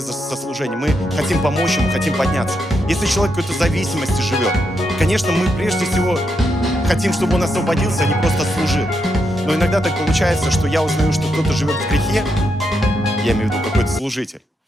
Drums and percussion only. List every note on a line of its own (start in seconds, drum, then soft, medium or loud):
0.88 kick loud
0.88 closed hi-hat medium
1.11 closed hi-hat medium
1.21 cross-stick medium
1.21 closed hi-hat medium
1.32 kick medium
1.32 closed hi-hat medium
1.56 closed hi-hat medium
1.68 cross-stick medium
1.68 closed hi-hat medium
1.79 kick loud
1.79 closed hi-hat medium
2.02 closed hi-hat medium
2.14 cross-stick medium
2.14 closed hi-hat medium
2.24 kick medium
2.24 closed hi-hat medium
2.48 closed hi-hat medium
2.59 cross-stick medium
2.59 closed hi-hat medium
2.70 kick loud
2.70 closed hi-hat medium
2.93 closed hi-hat medium
3.05 cross-stick medium
3.05 closed hi-hat medium
3.16 kick medium
3.16 closed hi-hat medium
3.40 closed hi-hat medium
3.51 cross-stick medium
3.51 closed hi-hat medium
3.62 kick loud
3.62 closed hi-hat medium
3.86 closed hi-hat medium
3.97 cross-stick medium
3.97 closed hi-hat medium
4.08 kick medium
4.08 closed hi-hat medium
4.32 closed hi-hat medium
4.43 cross-stick medium
4.43 closed hi-hat medium
4.54 kick loud
4.54 closed hi-hat medium
4.77 closed hi-hat medium
4.89 cross-stick medium
4.89 closed hi-hat medium
5.00 kick medium
5.00 closed hi-hat medium
5.24 closed hi-hat medium
5.35 cross-stick medium
5.35 closed hi-hat medium
5.46 kick loud
5.46 closed hi-hat medium
5.69 closed hi-hat medium
5.81 cross-stick medium
5.81 closed hi-hat medium
5.92 kick medium
5.92 closed hi-hat medium
6.16 closed hi-hat medium
6.28 cross-stick medium
6.28 closed hi-hat medium
6.39 kick loud
6.39 snare medium
6.62 snare medium
6.85 kick medium
6.85 high tom medium
7.08 high tom medium
7.31 kick loud
7.31 mid tom medium
7.43 mid tom medium
7.55 mid tom medium
7.67 mid tom medium
7.77 kick medium
7.77 mid tom loud
7.90 floor tom medium
8.00 floor tom loud
8.12 floor tom loud
8.23 kick loud
8.23 crash loud
8.47 closed hi-hat medium
8.58 cross-stick medium
8.58 closed hi-hat medium
8.69 kick medium
8.69 closed hi-hat medium
8.92 closed hi-hat medium
9.03 cross-stick medium
9.03 closed hi-hat medium
9.14 kick loud
9.14 closed hi-hat medium
9.37 closed hi-hat medium
9.49 cross-stick medium
9.49 closed hi-hat medium
9.60 kick medium
9.60 closed hi-hat medium
9.84 closed hi-hat loud
9.96 cross-stick medium
9.96 closed hi-hat medium
10.07 kick loud
10.07 closed hi-hat medium
10.31 closed hi-hat medium
10.42 cross-stick medium
10.42 closed hi-hat medium
10.53 kick medium
10.53 closed hi-hat medium
10.76 closed hi-hat medium
10.88 cross-stick medium
10.88 closed hi-hat medium
10.99 kick loud
10.99 closed hi-hat medium
11.22 closed hi-hat medium
11.33 cross-stick medium
11.33 closed hi-hat medium
11.45 kick medium
11.45 closed hi-hat medium
11.68 closed hi-hat medium
11.80 cross-stick medium
11.80 closed hi-hat medium
11.91 kick loud
11.91 closed hi-hat medium
12.13 closed hi-hat medium
12.25 cross-stick medium
12.25 closed hi-hat medium
12.36 kick medium
12.36 closed hi-hat medium
12.60 closed hi-hat medium
12.71 cross-stick medium
12.71 closed hi-hat medium
12.82 kick loud
12.82 closed hi-hat medium
13.06 closed hi-hat medium
13.18 cross-stick medium
13.18 closed hi-hat medium
13.29 kick medium
13.29 closed hi-hat medium
13.52 closed hi-hat medium
13.64 cross-stick medium
13.64 closed hi-hat medium
13.75 kick loud
13.75 closed hi-hat medium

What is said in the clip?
со служения. Мы хотим помочь ему, хотим подняться. Если человек какой-то зависимости живет, конечно, мы прежде всего хотим, чтобы он освободился, а не просто служил. Но иногда так получается, что я узнаю, что кто-то живет в грехе, я имею в виду какой-то служитель,